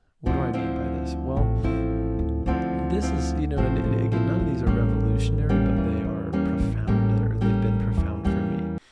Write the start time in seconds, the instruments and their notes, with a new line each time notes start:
0.26 upright bass D2, nylon-string guitar D3 F3 C4 E4
0.53 nylon-string guitar F3 C4 E4
1.36 upright bass A1, nylon-string guitar A2
1.63 upright bass A1, nylon-string guitar F3 C4 E4
2.19 upright bass D2
2.46 upright bass D2, nylon-string guitar D3 F3 C4 E4
3.02 nylon-string guitar F3 C4 E4
3.56 upright bass A1, nylon-string guitar A2 F3 C4 E4
3.84 upright bass A1
4.12 nylon-string guitar F3 C4 E4
4.39 upright bass D2
4.67 upright bass A1, nylon-string guitar A2 G3 A#3 C#4
5.49 nylon-string guitar G3 A#3 C#4
5.76 upright bass E2, nylon-string guitar E3
6.05 upright bass E2
6.33 nylon-string guitar G3 A#3 C#4
6.60 upright bass A1
6.87 upright bass A1, nylon-string guitar A2 G3 A#3 C#4
7.41 nylon-string guitar G3 A#3 C#4
7.97 upright bass E2, nylon-string guitar E3
8.24 upright bass E2, nylon-string guitar G3 A#3 C#4